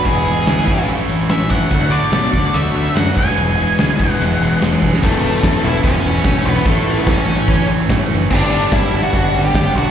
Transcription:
0.05 picked electric bass E1, twelve-string acoustic guitar E2 B2 E3 G#3 B3 E4, lead electric guitar G#4, kick, closed hi-hat
0.23 distorted electric guitar E4, closed hi-hat
0.28 twelve-string acoustic guitar E3 G#3 B3 E4
0.46 picked electric bass D2, twelve-string acoustic guitar E3 G#3 B3 E4, snare, closed hi-hat
0.66 picked electric bass A1, distorted electric guitar A2 E3, twelve-string acoustic guitar A3 C#4 E4, kick, closed hi-hat
0.72 overdriven electric guitar E4
0.87 picked electric bass A1, twelve-string acoustic guitar A2 E3 A3 C#4 E4, closed hi-hat
1.09 picked electric bass A1, closed hi-hat
1.29 picked electric bass A1, twelve-string acoustic guitar E3 A3 C#4 E4, lead electric guitar E5, snare, closed hi-hat
1.50 picked electric bass A1, overdriven electric guitar E3, distorted electric guitar A3 C#4 E4, lead electric guitar F#5, kick, closed hi-hat
1.55 overdriven electric guitar A2
1.71 picked electric bass D2, twelve-string acoustic guitar D3 F#3 A3 D4 E4, distorted electric guitar F#4, kick, closed hi-hat
1.90 twelve-string acoustic guitar D4 E4, distorted electric guitar F#4, lead electric guitar D5, closed hi-hat
1.94 twelve-string acoustic guitar A3
2.11 picked electric bass B2, distorted electric guitar D3 F#4, twelve-string acoustic guitar F#3 A3 D4 E4, snare, closed hi-hat
2.32 picked electric bass D2, twelve-string acoustic guitar A3 D4 E4, distorted electric guitar F#4, kick, closed hi-hat
2.54 picked electric bass D2, twelve-string acoustic guitar D3 F#3 A3 D4 E4, distorted electric guitar F#4, lead electric guitar E5, closed hi-hat
2.75 picked electric bass D2, snare, closed hi-hat
2.94 picked electric bass F#2, distorted electric guitar D3 F#4, twelve-string acoustic guitar F#3 A3 D4 E4, lead electric guitar F#5, snare, closed hi-hat
3.16 picked electric bass E1, twelve-string acoustic guitar E2 B2 E3 G#3 B3 E4, distorted electric guitar G#4, lead electric guitar G#5, kick, closed hi-hat
3.36 picked electric bass E1, distorted electric guitar E2 B2 E3 G#3 B3 G#4, closed hi-hat
3.58 twelve-string acoustic guitar E3 G#3 B3 E4, distorted electric guitar G#4, closed hi-hat
3.78 picked electric bass D2, twelve-string acoustic guitar E3 G#3 B3 E4, distorted electric guitar G#4, snare, closed hi-hat
3.98 picked electric bass E1, twelve-string acoustic guitar E3 G#3 B3 E4, distorted electric guitar G#4, kick, closed hi-hat
4.03 overdriven electric guitar E2 B2
4.12 lead electric guitar F#5
4.20 picked electric bass E1, twelve-string acoustic guitar E2 B2 E3 G#3 B3 E4, distorted electric guitar G#4, closed hi-hat
4.41 picked electric bass E1, snare, closed hi-hat
4.62 picked electric bass E1, twelve-string acoustic guitar E3 G#3 B3 E4, distorted electric guitar G#4, snare, closed hi-hat
4.81 picked electric bass E1, distorted electric guitar E3 G#3 B3 G#4, kick
4.94 snare
5.01 picked electric bass E1, twelve-string acoustic guitar E2 B2 E3 A3 B3 E4, lead electric guitar A3, kick, crash
5.05 overdriven electric guitar A4
5.24 distorted electric guitar B2, open hi-hat
5.35 snare
5.43 picked electric bass E1, twelve-string acoustic guitar E3 A3 B3 E4, kick, snare, open hi-hat
5.64 picked electric bass E1, twelve-string acoustic guitar E3 A3 B3 E4, lead electric guitar E4, open hi-hat
5.83 picked electric bass E1, twelve-string acoustic guitar E2 B2 E3 A3 B3 E4, lead electric guitar C#4, kick, open hi-hat
6.04 picked electric bass E1, distorted electric guitar E3, open hi-hat
6.24 picked electric bass E1, twelve-string acoustic guitar E3 A3 B3, kick, snare, open hi-hat
6.28 twelve-string acoustic guitar E4
6.45 picked electric bass B1, lead electric guitar B3, twelve-string acoustic guitar E4, open hi-hat
6.49 twelve-string acoustic guitar E3 A3 B3
6.65 picked electric bass A1, twelve-string acoustic guitar A2 E3 A3 C#4 E4, lead electric guitar A3, overdriven electric guitar A4, kick, open hi-hat
6.86 distorted electric guitar E3, open hi-hat
6.99 lead electric guitar B3
7.06 picked electric bass A1, twelve-string acoustic guitar E3 A3, lead electric guitar C#4, kick, snare, open hi-hat
7.10 twelve-string acoustic guitar C#4 E4
7.27 picked electric bass A1, distorted electric guitar A3, open hi-hat
7.32 twelve-string acoustic guitar A3 C#4 E4
7.47 picked electric bass A1, twelve-string acoustic guitar A2, distorted electric guitar C#4, kick, open hi-hat
7.52 twelve-string acoustic guitar E3 A3 C#4 E4
7.67 picked electric bass A1, distorted electric guitar E3, open hi-hat
7.89 picked electric bass A1, twelve-string acoustic guitar E3 A3 C#4 E4, kick, snare, open hi-hat
8.10 picked electric bass F#1, twelve-string acoustic guitar A3 C#4 E4, open hi-hat
8.31 picked electric bass G1, twelve-string acoustic guitar G2 D3 G3 B3 D4 G4, lead electric guitar D4, kick, crash
8.50 distorted electric guitar D3, open hi-hat
8.72 picked electric bass G1, twelve-string acoustic guitar G3 B3 D4 G4, lead electric guitar E4, kick, snare, open hi-hat
8.92 picked electric bass G1, twelve-string acoustic guitar G3 B3 D4 G4, open hi-hat
9.03 lead electric guitar F#4
9.12 picked electric bass G1, twelve-string acoustic guitar G2 D3 G3 B3, distorted electric guitar D4, kick, open hi-hat
9.16 twelve-string acoustic guitar D4
9.33 picked electric bass G1, distorted electric guitar G3, open hi-hat
9.45 lead electric guitar G4
9.54 picked electric bass G1, twelve-string acoustic guitar G3 D4, distorted electric guitar B3, kick, snare, open hi-hat
9.75 picked electric bass B1, distorted electric guitar D4, lead electric guitar F#4, open hi-hat

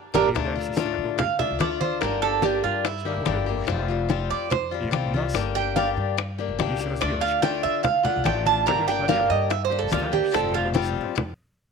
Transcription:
0.14 upright bass G1, steel-string acoustic guitar G3 A#3 D4, cuban tres D4 G4 A#4, high bongo, high conga
0.35 upright bass D2, steel-string acoustic guitar D3 A3 D4 F4, high bongo, high conga
0.56 steel-string acoustic guitar A3 D4 F4, high conga
0.76 steel-string acoustic guitar D3 A3 D4 F4, high bongo, high conga
0.98 upright bass D3, high conga
1.18 cuban tres F5, muted steel-string acoustic guitar stroke, high bongo, high conga, low conga
1.39 steel-string acoustic guitar A3 D4 F4, cuban tres E5, high conga, low conga
1.51 upright bass D2
1.59 upright bass D2, steel-string acoustic guitar D3 A3 D4 F4, cuban tres D5, high bongo, low bongo, high conga
1.81 steel-string acoustic guitar A3 D4 F4, cuban tres C5, high conga
2.01 upright bass G1, steel-string acoustic guitar D3 G3 A#3 D4 G4, cuban tres A#4, high bongo, high conga
2.22 steel-string acoustic guitar A#3 D4 G4, cuban tres A4, high bongo, high conga
2.42 steel-string acoustic guitar D3 G3 A#3 D4 G4, cuban tres G4, high bongo, high conga
2.63 upright bass G2, cuban tres F4, high bongo, high conga
2.84 cuban tres E4, muted steel-string acoustic guitar stroke, high bongo, high conga
3.05 steel-string acoustic guitar A#3 D4 G4, high bongo, high conga
3.16 upright bass G1
3.25 upright bass G1, steel-string acoustic guitar D3 G3 A#3 D4 G4, high bongo, low bongo, high conga
3.46 steel-string acoustic guitar A#3 D4 G4
3.67 upright bass F1, steel-string acoustic guitar F3 G3 C4 F4, high bongo, high conga
3.88 steel-string acoustic guitar G3 C4 F4, high conga
4.09 steel-string acoustic guitar F3 G3 C4 F4, high bongo, high conga
4.30 upright bass F2, cuban tres D5, high conga
4.50 cuban tres C5, muted steel-string acoustic guitar stroke, high bongo, high conga, low conga
4.71 steel-string acoustic guitar G3 C4 F4, high conga
4.82 upright bass F1
4.91 upright bass C2, steel-string acoustic guitar F3 G3 C4 F4, high bongo, low bongo, high conga
5.14 steel-string acoustic guitar G3 C4 F4, high conga
5.34 upright bass G1, steel-string acoustic guitar D3 G3 A#3 D4 G4, high bongo, high conga
5.55 steel-string acoustic guitar A#3 D4 G4, cuban tres G5, high bongo, high conga
5.76 steel-string acoustic guitar D3 G3 A#3 D4 G4, cuban tres F5, high bongo, high conga
5.97 upright bass G2, high bongo, high conga
6.17 muted steel-string acoustic guitar stroke, high bongo, high conga
6.38 steel-string acoustic guitar A#3 D4 G4, high bongo, high conga
6.48 upright bass G1
6.59 upright bass C#2, steel-string acoustic guitar D3 G3 A#3 D4 G4, high bongo, low bongo, high conga
6.80 steel-string acoustic guitar A#3 D4 G4
7.01 upright bass D2, steel-string acoustic guitar D3 A3 D4 F4, cuban tres D5, high bongo, high conga
7.20 steel-string acoustic guitar A3 D4 F4, cuban tres F5, high conga
7.42 steel-string acoustic guitar D3 A3 D4 F4, cuban tres G5, high bongo, high conga
7.63 upright bass D3, cuban tres E5, high conga
7.83 cuban tres F5, muted steel-string acoustic guitar stroke, high bongo, high conga, low conga
8.03 steel-string acoustic guitar A3 D4 F4, cuban tres F#5, high conga, low conga
8.16 upright bass D2
8.24 upright bass A1, steel-string acoustic guitar D3 A3 D4 F4, cuban tres G5, high bongo, low bongo, high conga
8.45 steel-string acoustic guitar A3 D4 F4, cuban tres A5, high conga
8.66 upright bass G1, steel-string acoustic guitar D3 G3 A#3 D4 G4, cuban tres A#5, high bongo, high conga
8.88 steel-string acoustic guitar A#3 D4 G4, cuban tres G5, high bongo, high conga
9.08 steel-string acoustic guitar D3 G3 A#3 D4 G4, cuban tres F5, high bongo, high conga
9.30 upright bass G2, cuban tres D#5, high bongo, high conga
9.50 cuban tres E5, muted steel-string acoustic guitar stroke, high bongo, high conga
9.65 cuban tres C5
9.70 steel-string acoustic guitar A#3 D4 G4, high bongo, high conga
9.79 upright bass G1, cuban tres A4
9.91 upright bass D2, steel-string acoustic guitar D3 G3 A#3 D4 G4, cuban tres F4, high bongo, low bongo, high conga
10.12 steel-string acoustic guitar A#3 D4 G4, cuban tres G4, high conga
10.31 upright bass F1, steel-string acoustic guitar F3 G3 C4 F4, cuban tres A4, high bongo, high conga
10.54 steel-string acoustic guitar G3 C4 F4, cuban tres F4, high conga
10.73 steel-string acoustic guitar F3 G3 C4 F4, high bongo, high conga
10.96 upright bass F2, high conga
11.15 muted steel-string acoustic guitar stroke, high bongo, high conga, low conga

